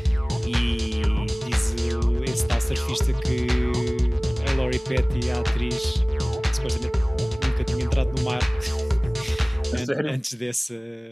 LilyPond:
<<
  \new Staff \with { instrumentName = "Analog synth pad" } { \time 4/4 \key c \dorian \tempo 4 = 122 a'1~ | a'1~ | a'1~ | a'1~ |
a'1 | }
  \new Staff \with { instrumentName = "Acid bass" } { \clef bass \time 4/4 \key c \dorian d,8 d16 d,16 c16 d,16 d,16 d,8 d16 d,16 c16 d,16 d,16 d,8 | d16 d,16 c16 d,16 d,16 d,8 d16 d,16 c16 d,16 d,16 d,8 d16 d,16 | c16 d,16 d,16 d,8 d16 d,16 c16 d,16 d,16 d,8 d16 d,16 c16 d,16 | d,16 d,8 d16 d,16 c16 d,16 d,16 d,8 d16 d,16 c16 d,16 d,16 d,16~ |
d,16 d16 d,16 c16 d,16 d,16 d,8 d16 d,16 c16 d,16 d,16 d,8 d16 | }
  \new DrumStaff \with { instrumentName = "Drums" } \drummode { \time 4/4 <hh bd>8 <hho toml>16 hh16 <hc hh bd>8 hho16 hh16 <hh bd ss>16 toml16 hho16 hh16 <hc hh bd>8 hho16 hh16 | <hh bd>8 <hho toml>16 hh16 <hc hh bd>8 hho16 hh16 <hho bd ss>8 <hho toml>16 hh16 <hc hh bd>8 <hho toml>16 hh16 | <hh bd>8 <hho toml>16 hh16 <hc hh bd>8 hho16 hh16 <hh bd ss>16 toml16 hho16 hh16 <hc hh bd>8 hho16 hh16 | <hh bd>8 <hho toml>16 hh16 <hc hh bd>8 hho16 hh16 <hho bd ss>8 <hho toml>16 hh16 <hc hh bd>8 <hho toml>16 hh16 |
<hh bd>8 <hho toml>16 hh16 <hc hh bd>8 hho16 hh16 <hh bd ss>16 toml16 hho16 hh16 <hc hh bd>8 hho16 hh16 | }
>>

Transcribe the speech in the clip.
E diz o- esse tal surfista que a Laurie Petty, a atriz, supostamente nunca tinha entrado no mar antes dessa,